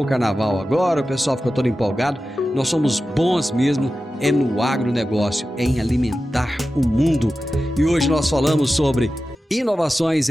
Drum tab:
CC |------------------------------------------------------------------------------------------------|------------------------------------------------------------------------------------------------|------------------------------------------------------------------------------------------------|x-----------------------------------------------------------------------------------------------|
HH |------------------------------------------------------------------------------------------------|------------------------------------------------------------------------------------------------|------------------------------------------------------------------------------------------------|x-----------x-----------x-----------------------x-----------x-----------x---x---x---x--x--x--x--|
SD |------------------------------------------------------------------------------------------------|------------------------------------------------------------------------------------------------|------------------------------------------------------------------------------------------------|------------------------------------------------o-----------------------------------------------|
BD |------------------------------------------------------------------------------------------------|------------------------------------------------------------------------------------------------|------------------------------------------------------------------------------------------------|o-----------o-----------------------o-----------------------o-----------------------------------|

CC |------------------------------------------------------------------------------------------------|
HH |x-----------x-----------x-----------------------x--x--x--x--x-----------x-----------x-----------|
SD |------------------------------------------------o-----------------------------------------------|
BD |o-----------o-----o-----------------o-----------------------o-----------------------------------|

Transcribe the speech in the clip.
o carnaval agora, o pessoal ficou todo empolgado. Nós somos bons mesmo é no agronegócio, é em alimentar o mundo. E hoje nós falamos sobre inovações